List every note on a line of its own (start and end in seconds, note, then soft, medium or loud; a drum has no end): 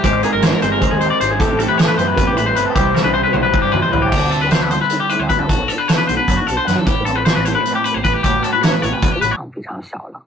0.03 0.22 G#1 medium
0.03 0.40 G#2 medium
0.03 0.41 D#3 medium
0.03 1.38 G#3 medium
0.03 0.25 G#3 medium
0.03 0.24 C4 medium
0.03 0.21 D#4 medium
0.03 0.23 G4 medium
0.03 0.24 C5 medium
0.03 kick loud
0.03 closed hi-hat medium
0.23 0.42 G#3 medium
0.23 1.42 C4 medium
0.23 0.44 C4 medium
0.23 0.44 D#4 medium
0.23 0.32 G#4 medium
0.23 0.63 A#4 medium
0.23 closed hi-hat medium
0.33 0.51 G#1 medium
0.33 0.43 A#4 medium
0.42 1.20 G#2 medium
0.42 1.18 D#3 medium
0.42 1.03 G#3 medium
0.42 1.02 C4 medium
0.42 0.99 D#4 medium
0.42 0.63 G4 medium
0.42 0.52 C5 medium
0.42 snare medium
0.42 closed hi-hat medium
0.52 0.62 A#4 medium
0.62 0.80 G1 medium
0.62 1.03 G4 medium
0.62 0.82 G#4 medium
0.62 0.71 C5 medium
0.62 closed hi-hat medium
0.72 0.91 A#4 medium
0.82 1.38 D#3 medium
0.82 1.23 C5 medium
0.82 kick medium
0.82 closed hi-hat medium
0.91 1.09 D#2 medium
0.91 1.01 G#4 medium
1.00 1.20 G#3 medium
1.00 1.22 C4 medium
1.00 1.22 D#4 medium
1.00 1.22 G4 medium
1.00 1.10 C5 medium
1.00 closed hi-hat soft
1.10 1.20 D5 medium
1.19 1.38 G#1 medium
1.19 1.38 D#3 medium
1.19 1.39 G#3 medium
1.19 1.41 C4 medium
1.19 1.40 D#4 medium
1.19 1.43 G4 medium
1.19 1.30 C5 medium
1.19 closed hi-hat medium
1.30 1.40 G#4 medium
1.39 1.67 A1 medium
1.39 1.76 A2 medium
1.39 2.37 A2 medium
1.39 1.78 E3 medium
1.39 1.60 A3 medium
1.39 1.59 C4 medium
1.39 1.80 C4 medium
1.39 1.58 E4 medium
1.39 1.59 G4 medium
1.39 1.60 A4 medium
1.39 kick loud
1.39 closed hi-hat medium
1.43 1.99 G4 medium
1.58 2.75 A3 medium
1.58 1.78 A3 medium
1.58 1.79 C4 medium
1.58 1.80 E4 medium
1.58 1.80 G4 medium
1.58 1.69 A4 medium
1.58 closed hi-hat soft
1.68 1.87 E2 medium
1.68 1.78 B4 medium
1.77 2.56 A2 medium
1.77 2.54 E3 medium
1.77 2.38 A3 medium
1.77 2.37 C4 medium
1.77 2.79 C4 medium
1.77 2.35 E4 medium
1.77 1.98 A4 medium
1.77 1.87 C5 medium
1.77 snare loud
1.77 closed hi-hat medium
1.88 1.97 B4 medium
1.98 2.28 F#2 medium
1.98 2.80 G4 medium
1.98 2.17 B4 medium
1.98 2.07 C5 medium
1.98 closed hi-hat medium
2.07 2.27 B4 medium
2.18 2.77 B4 medium
2.18 kick medium
2.18 closed hi-hat medium
2.26 2.54 A1 medium
2.26 2.37 G4 medium
2.36 2.57 A2 medium
2.36 2.55 A3 medium
2.36 2.57 C4 medium
2.36 2.58 E4 medium
2.36 2.47 B4 medium
2.36 closed hi-hat soft
2.46 2.56 C5 medium
2.55 2.65 G1 medium
2.55 2.77 B2 medium
2.55 2.75 E3 medium
2.55 2.75 A3 medium
2.55 2.77 C4 medium
2.55 2.77 E4 medium
2.55 2.65 B4 medium
2.55 closed hi-hat medium
2.65 2.75 A4 medium
2.74 2.94 C2 medium
2.74 3.11 C3 medium
2.74 3.53 C3 medium
2.74 3.13 E3 medium
2.74 2.96 G3 medium
2.74 2.94 C4 medium
2.74 2.93 E4 medium
2.74 2.95 G4 medium
2.74 3.70 C5 medium
2.74 kick medium
2.74 closed hi-hat medium
2.79 2.96 G3 medium
2.79 3.15 E4 medium
2.79 3.35 G4 medium
2.94 4.69 G3 medium
2.94 3.14 G3 medium
2.94 3.14 C4 medium
2.94 3.15 E4 medium
2.94 3.05 A4 medium
2.94 snare medium
3.04 3.23 C2 medium
3.04 3.13 B4 medium
3.12 3.92 C3 medium
3.12 3.89 E3 medium
3.12 3.74 G3 medium
3.12 3.73 C4 loud
3.12 3.71 E4 medium
3.12 3.23 C5 medium
3.17 3.34 E4 medium
3.23 3.33 B4 medium
3.33 3.52 B1 medium
3.33 3.44 E4 medium
3.33 3.42 C5 medium
3.33 high tom medium
3.43 3.73 G4 soft
3.43 3.61 B4 medium
3.54 4.10 C3 medium
3.54 kick loud
3.54 mid tom medium
3.62 3.81 G2 medium
3.62 3.72 G4 medium
3.72 3.91 G3 soft
3.72 3.92 C4 medium
3.72 3.93 E4 medium
3.72 4.11 G4 medium
3.72 3.82 B4 medium
3.72 mid tom medium
3.82 3.92 C5 medium
3.91 4.10 A1 medium
3.91 4.10 E3 medium
3.91 4.11 G3 medium
3.91 4.12 C4 medium
3.91 4.11 E4 medium
3.91 4.12 E4 medium
3.91 4.02 B4 medium
3.91 floor tom medium
4.02 4.10 G4 medium
4.12 4.58 D2 medium
4.12 5.50 D3 medium
4.12 4.32 G4 medium
4.12 4.52 A4 medium
4.12 kick medium
4.12 crash medium
4.31 4.90 C4 soft
4.31 4.41 A4 medium
4.31 closed hi-hat soft
4.41 4.51 B4 medium
4.51 5.30 A4 medium
4.51 4.62 C5 medium
4.51 snare medium
4.51 closed hi-hat medium
4.60 4.79 D2 medium
4.60 4.71 B4 medium
4.70 5.49 G3 medium
4.70 5.09 E4 soft
4.70 4.81 C5 medium
4.70 closed hi-hat soft
4.81 5.00 B4 medium
4.90 5.50 C4 medium
4.90 closed hi-hat medium
5.00 5.10 G4 medium
5.10 5.50 E4 soft
5.10 5.20 B4 medium
5.10 closed hi-hat soft
5.20 5.29 D2 medium
5.20 5.29 C5 medium
5.29 5.51 D2 medium
5.29 5.48 A2 soft
5.29 5.39 B4 medium
5.29 5.48 B4 medium
5.29 kick medium
5.29 closed hi-hat soft
5.39 5.49 A4 medium
5.49 5.67 B1 medium
5.49 6.84 B2 medium
5.49 5.68 F#4 medium
5.49 5.88 A4 medium
5.49 kick medium
5.49 closed hi-hat medium
5.68 6.27 D4 soft
5.68 5.78 A4 medium
5.68 closed hi-hat soft
5.78 5.88 B4 medium
5.88 6.67 A4 medium
5.88 5.97 C5 medium
5.88 snare medium
5.88 closed hi-hat medium
5.98 6.07 B4 medium
6.07 6.18 B1 medium
6.07 6.89 B3 medium
6.07 6.47 F#4 soft
6.07 6.16 C5 medium
6.07 closed hi-hat medium
6.17 6.37 B4 medium
6.28 6.37 F#2 medium
6.28 6.85 D4 soft
6.28 kick medium
6.28 closed hi-hat medium
6.37 6.47 F#4 medium
6.47 6.57 B1 medium
6.47 6.85 F#4 medium
6.47 6.57 A4 medium
6.47 closed hi-hat medium
6.57 6.67 C5 medium
6.67 6.77 F#2 medium
6.67 6.85 F#3 medium
6.67 6.77 B4 medium
6.67 6.87 B4 soft
6.67 snare soft
6.67 closed hi-hat medium
6.77 6.88 E2 medium
6.77 6.86 A4 medium
6.86 7.32 A1 medium
6.86 8.23 A2 medium
6.86 7.05 G4 medium
6.86 7.26 B4 medium
6.86 kick medium
6.86 closed hi-hat medium
7.05 7.64 C4 soft
7.05 7.15 A4 medium
7.05 closed hi-hat soft
7.15 7.25 B4 medium
7.25 7.35 C5 medium
7.25 8.05 C5 medium
7.25 snare medium
7.25 closed hi-hat medium
7.35 7.54 A1 medium
7.35 7.45 B4 medium
7.45 8.25 A3 medium
7.45 7.87 G4 medium
7.45 7.54 C5 medium
7.45 closed hi-hat medium
7.55 7.75 B4 medium
7.66 8.25 C4 medium
7.66 closed hi-hat medium
7.75 7.84 G4 medium
7.84 8.26 G4 medium
7.84 7.94 B4 medium
7.84 closed hi-hat soft
7.94 8.04 A1 medium
7.94 8.04 C5 medium
8.04 8.14 A1 medium
8.04 8.30 E3 medium
8.04 8.14 B4 medium
8.04 8.23 B4 medium
8.04 kick medium
8.04 closed hi-hat medium
8.14 8.22 G4 medium
8.23 8.42 A1 medium
8.23 9.01 A2 medium
8.23 8.83 A3 medium
8.23 8.44 C#4 medium
8.23 8.83 F#4 medium
8.23 8.43 G4 medium
8.23 kick medium
8.23 closed hi-hat medium
8.27 8.62 B4 medium
8.43 9.37 C#4 medium
8.43 8.52 A4 medium
8.43 closed hi-hat soft
8.53 8.63 B4 medium
8.63 9.37 B4 medium
8.63 8.72 C#5 medium
8.63 snare medium
8.63 closed hi-hat medium
8.72 8.82 B4 medium
8.82 8.92 A1 medium
8.82 9.37 A3 medium
8.82 9.37 F#4 soft
8.82 8.93 C#5 medium
8.82 closed hi-hat medium
8.93 9.12 B4 medium
9.02 9.12 E2 medium
9.02 9.22 A2 medium
9.02 kick medium
9.02 closed hi-hat medium
9.12 9.21 G4 medium
9.21 9.31 A1 medium
9.21 9.37 B2 medium
9.21 9.31 B4 medium
9.21 closed hi-hat medium
9.31 9.37 C#5 medium